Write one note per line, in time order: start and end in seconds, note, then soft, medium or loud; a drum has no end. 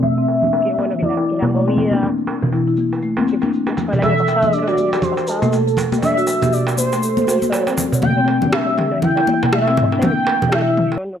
0.02 0.16 A3 medium
0.02 0.99 E5 loud
0.02 low conga medium
0.02 shaker soft
0.18 0.23 C4 medium
0.18 shaker soft
0.27 darbuka tek medium
0.27 shaker medium
0.42 0.52 D4 medium
0.42 high conga medium
0.42 low conga medium
0.42 shaker soft
0.53 darbuka tek medium
0.53 shaker soft
0.68 shaker soft
0.78 high conga medium
0.78 darbuka tek medium
0.78 shaker medium
0.93 1.02 E3 medium
0.93 shaker soft
1.02 1.17 E4 medium
1.02 1.74 D5 loud
1.02 low conga medium
1.02 shaker soft
1.17 1.27 E4 medium
1.17 darbuka tek medium
1.17 shaker soft
1.28 shaker medium
1.42 darbuka ka medium
1.42 high conga medium
1.42 darbuka tek medium
1.42 darbuka dum medium
1.42 shaker soft
1.53 1.66 A3 medium
1.53 shaker soft
1.68 1.73 C4 medium
1.68 darbuka tek medium
1.68 shaker soft
1.77 darbuka ka medium
1.77 low conga medium
1.77 shaker medium
1.92 2.02 D4 medium
1.92 darbuka ka medium
1.92 high conga loud
1.92 shaker soft
2.03 darbuka tek medium
2.03 low conga medium
2.03 shaker soft
2.18 shaker soft
2.27 darbuka ka medium
2.27 darbuka tek medium
2.27 shaker medium
2.42 2.52 E3 medium
2.42 darbuka dum medium
2.42 low conga medium
2.42 shaker soft
2.52 2.66 E4 medium
2.52 darbuka tek medium
2.52 shaker soft
2.67 2.77 E4 medium
2.67 shaker soft
2.77 high conga medium
2.77 shaker medium
2.92 darbuka tek medium
2.92 shaker soft
3.02 3.16 A3 medium
3.02 shaker soft
3.17 3.23 C4 medium
3.17 darbuka tek medium
3.17 high conga medium
3.17 shaker soft
3.27 high conga medium
3.27 shaker medium
3.42 3.52 D4 medium
3.42 darbuka tek medium
3.42 high conga medium
3.42 shaker soft
3.53 shaker medium
3.67 darbuka ka loud
3.67 shaker soft
3.77 darbuka tek medium
3.77 high conga medium
3.77 low conga medium
3.77 shaker medium
3.92 4.02 E3 medium
3.92 darbuka dum medium
3.92 shaker soft
4.02 4.16 A4 medium
4.02 4.54 E5 loud
4.02 darbuka tek medium
4.02 low conga medium
4.02 shaker soft
4.17 4.27 A4 medium
4.17 shaker soft
4.28 darbuka tek medium
4.28 shaker medium
4.42 high conga medium
4.42 low conga medium
4.42 shaker soft
4.53 4.66 D4 medium
4.53 5.04 D5 loud
4.53 shaker soft
4.67 4.73 F#4 medium
4.67 darbuka tek medium
4.67 shaker soft
4.77 high conga medium
4.77 shaker medium
4.92 5.02 G4 medium
4.92 darbuka tek medium
4.92 shaker soft
5.02 5.29 C5 loud
5.02 low conga medium
5.02 shaker soft
5.17 darbuka tek medium
5.17 shaker soft
5.27 5.77 A4 medium
5.27 shaker medium
5.42 5.52 A3 medium
5.42 darbuka ka medium
5.42 high conga medium
5.42 darbuka dum medium
5.42 shaker soft
5.53 5.66 A4 medium
5.53 darbuka tek medium
5.53 shaker soft
5.68 5.77 A4 medium
5.68 shaker soft
5.77 darbuka ka medium
5.77 darbuka tek medium
5.77 low conga medium
5.77 shaker medium
5.92 darbuka ka medium
5.92 high conga medium
5.92 shaker soft
6.02 6.16 D4 medium
6.02 6.54 E5 loud
6.02 darbuka tek medium
6.02 low conga medium
6.02 shaker soft
6.17 6.23 F#4 medium
6.17 shaker soft
6.27 darbuka ka medium
6.27 shaker medium
6.42 6.52 G4 medium
6.42 high conga medium
6.42 darbuka tek medium
6.42 low conga medium
6.42 darbuka dum medium
6.42 shaker soft
6.53 6.77 D5 loud
6.53 shaker soft
6.67 darbuka tek medium
6.67 shaker soft
6.77 7.74 C5 medium
6.77 high conga medium
6.77 shaker medium
6.92 7.02 A3 medium
6.92 darbuka tek medium
6.92 shaker soft
7.02 7.16 A4 medium
7.02 shaker soft
7.17 7.27 A4 medium
7.17 high conga loud
7.17 shaker soft
7.27 7.42 F#4 medium
7.27 high conga medium
7.27 darbuka tek medium
7.27 shaker medium
7.42 high conga medium
7.42 shaker soft
7.52 7.66 D5 medium
7.52 darbuka tek medium
7.52 shaker soft
7.67 7.77 C4 medium
7.67 darbuka ka loud
7.67 shaker soft
7.78 darbuka tek medium
7.78 low conga medium
7.78 shaker medium
7.92 darbuka dum medium
7.92 shaker soft
8.02 8.14 A1 loud
8.02 8.16 A3 medium
8.02 8.49 G5 loud
8.02 mid tom soft
8.02 high conga medium
8.02 low conga medium
8.18 8.23 C4 loud
8.28 darbuka tek medium
8.42 8.74 E1 loud
8.42 8.52 D4 medium
8.42 mid tom soft
8.42 high conga medium
8.42 low conga medium
8.53 8.99 E5 loud
8.53 cross-stick loud
8.53 darbuka tek medium
8.78 8.98 A1 medium
8.78 mid tom soft
8.78 darbuka tek medium
8.93 9.02 E3 medium
9.02 9.23 A1 medium
9.02 9.16 E4 medium
9.02 9.49 G5 loud
9.02 mid tom soft
9.02 low conga medium
9.17 9.27 E4 medium
9.17 darbuka tek medium
9.27 9.62 A1 medium
9.27 high conga loud
9.43 darbuka ka medium
9.43 high conga medium
9.43 darbuka tek medium
9.43 darbuka dum medium
9.53 9.66 A3 medium
9.53 10.00 E5 loud
9.53 cross-stick loud
9.67 9.75 A1 medium
9.67 9.73 C4 medium
9.67 darbuka tek medium
9.77 mid tom medium
9.77 darbuka ka medium
9.77 low conga medium
9.92 10.02 D4 medium
9.92 darbuka ka medium
10.02 10.14 A1 loud
10.02 10.55 G5 loud
10.02 mid tom medium
10.02 darbuka tek medium
10.02 high conga medium
10.02 low conga medium
10.27 darbuka ka medium
10.27 darbuka tek loud
10.42 10.74 E1 loud
10.42 10.52 E3 medium
10.42 low conga loud
10.42 darbuka dum medium
10.52 10.66 E4 medium
10.52 10.98 E5 loud
10.52 cross-stick loud
10.52 darbuka tek medium
10.67 10.77 E4 medium
10.77 10.98 A1 medium
10.77 mid tom medium
10.92 darbuka tek medium